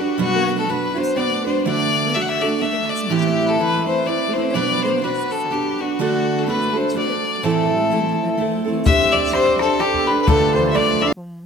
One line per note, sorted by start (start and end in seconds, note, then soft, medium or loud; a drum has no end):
0.00 0.18 D4 soft
0.00 0.19 F#4 medium
0.00 0.19 G4 soft
0.00 0.19 B4 soft
0.18 0.67 B2 medium
0.18 1.65 F#3 medium
0.18 0.66 B3 medium
0.18 0.68 D4 medium
0.18 0.69 F#4 medium
0.18 0.55 F#4 loud
0.18 0.69 B4 medium
0.59 0.71 A4 medium
0.67 0.95 B3 medium
0.67 0.95 D4 medium
0.67 0.94 F#4 medium
0.67 0.99 B4 medium
0.67 0.93 B4 medium
0.94 1.15 B3 soft
0.94 1.16 D4 soft
0.94 1.17 F#4 soft
0.94 1.16 B4 soft
0.94 1.18 C5 medium
1.16 1.44 B3 medium
1.16 1.45 D4 medium
1.16 1.44 F#4 medium
1.16 1.43 B4 medium
1.16 1.45 D5 loud
1.44 1.65 B3 soft
1.44 1.66 D4 soft
1.44 1.66 F#4 soft
1.44 1.65 B4 soft
1.44 1.65 C5 medium
1.65 2.14 D3 medium
1.65 2.13 A3 medium
1.65 2.14 D4 medium
1.65 2.15 F#4 medium
1.65 2.16 A4 medium
1.65 2.16 D5 loud
2.14 2.42 A3 medium
2.14 2.42 D4 medium
2.14 2.42 F#4 medium
2.14 2.40 A4 medium
2.14 2.23 E5 medium
2.22 2.30 F#5 medium
2.28 2.43 E5 medium
2.41 2.62 D4 soft
2.41 2.63 F#4 soft
2.41 2.62 A4 medium
2.41 2.63 D5 medium
2.61 3.10 A3 medium
2.61 3.11 D4 medium
2.61 3.11 F#4 medium
2.61 3.11 A4 medium
2.61 2.91 E5 medium
2.89 3.12 D5 medium
3.10 3.59 A2 medium
3.10 3.59 E3 medium
3.10 3.57 A3 medium
3.10 3.58 C4 medium
3.10 3.59 E4 medium
3.10 3.47 G4 medium
3.10 3.61 B4 medium
3.45 3.60 A4 medium
3.45 3.50 B4 medium
3.58 3.86 A3 medium
3.58 3.86 C4 medium
3.58 3.86 E4 medium
3.58 3.86 B4 medium
3.58 3.85 B4 medium
3.86 4.05 A3 soft
3.86 4.06 C4 soft
3.86 4.07 E4 soft
3.86 4.07 B4 soft
3.86 4.08 C5 medium
4.06 4.34 A3 medium
4.06 4.35 C4 medium
4.06 4.34 E4 medium
4.06 4.33 B4 medium
4.06 4.35 D5 medium
4.33 4.55 C4 soft
4.33 4.55 E4 soft
4.33 4.55 B4 soft
4.33 4.56 C5 medium
4.37 4.55 A3 soft
4.54 5.03 B2 medium
4.54 5.98 F#3 medium
4.54 5.01 B3 medium
4.54 5.03 D4 medium
4.54 5.04 F#4 medium
4.54 5.04 B4 medium
4.54 4.82 D5 loud
4.84 5.05 C5 medium
5.02 5.49 B3 medium
5.02 5.51 D4 medium
5.02 5.52 F#4 medium
5.02 5.33 B4 medium
5.02 5.52 B4 medium
5.32 5.54 A4 medium
5.51 5.78 B3 medium
5.51 5.79 D4 medium
5.51 5.79 F#4 medium
5.51 5.82 G4 medium
5.51 5.78 B4 medium
5.79 5.99 B3 soft
5.79 5.99 D4 soft
5.79 6.00 F#4 soft
5.79 6.00 F#4 medium
5.79 5.99 B4 soft
5.99 6.47 D3 medium
5.99 6.46 A3 medium
5.99 6.46 D4 medium
5.99 6.48 F#4 medium
5.99 6.40 F#4 medium
5.99 6.49 A4 medium
6.38 6.48 A4 medium
6.46 6.74 A3 medium
6.46 6.75 D4 medium
6.46 6.74 F#4 medium
6.46 6.72 A4 medium
6.46 6.78 B4 medium
6.73 6.94 D4 soft
6.73 6.95 F#4 soft
6.73 6.94 A4 soft
6.73 6.96 C5 medium
6.94 7.43 A3 soft
6.94 7.43 D4 medium
6.94 7.44 F#4 medium
6.94 7.44 A4 medium
6.94 7.46 D5 medium
7.43 7.91 A2 medium
7.43 7.91 E3 medium
7.43 7.89 A3 medium
7.43 7.91 C4 medium
7.43 7.91 E4 medium
7.43 8.39 A4 medium
7.43 7.92 A4 medium
7.90 8.36 A3 medium
7.90 8.37 C4 medium
7.90 8.38 E4 medium
7.90 8.40 A4 medium
8.37 8.65 A3 medium
8.37 8.65 C4 medium
8.37 8.64 E4 medium
8.37 8.63 A4 medium
8.65 8.86 A3 soft
8.65 8.85 C4 soft
8.65 8.86 E4 soft
8.65 8.85 A4 medium
8.86 9.31 C4 medium
8.86 9.33 D4 medium
8.86 9.33 G4 medium
8.86 9.34 C5 medium
8.86 9.14 E5 loud
8.86 11.02 E5 medium
8.86 bodhran medium
9.12 9.32 D5 medium
9.12 10.74 D5 medium
9.32 9.60 C4 medium
9.32 9.61 D4 medium
9.32 9.59 G4 medium
9.32 9.58 C5 loud
9.32 10.13 C5 medium
9.32 9.57 C5 medium
9.32 bodhran medium
9.59 9.79 D4 soft
9.59 9.80 G4 medium
9.59 10.27 A4 medium
9.59 9.82 A4 medium
9.59 9.80 C5 soft
9.59 bodhran medium
9.79 10.07 C4 medium
9.79 10.08 D4 medium
9.79 11.13 G4 medium
9.79 10.09 G4 medium
9.79 10.07 G4 medium
9.79 10.06 C5 medium
9.79 bodhran medium
9.94 bodhran soft
10.07 10.27 D4 soft
10.07 10.28 G4 soft
10.07 10.60 B4 medium
10.07 10.21 B4 medium
10.07 10.28 C5 soft
10.21 10.29 B4 medium
10.27 10.75 D3 medium
10.27 10.74 A3 medium
10.27 10.74 D4 medium
10.27 10.76 F4 medium
10.27 10.53 A4 loud
10.27 11.13 A4 medium
10.27 10.77 A4 medium
10.27 bodhran medium
10.54 10.69 C5 medium
10.54 11.13 C5 medium
10.70 10.77 E5 medium
10.74 11.02 A3 medium
10.74 11.03 D4 medium
10.74 11.02 F4 medium
10.74 11.01 A4 medium
10.74 11.13 D5 medium
10.74 11.03 D5 medium
10.74 bodhran medium
11.02 11.13 D4 soft
11.02 11.13 F4 soft
11.02 11.13 A4 soft
11.02 11.09 E5 medium
11.02 11.12 E5 medium
11.02 bodhran medium
11.07 11.13 F5 medium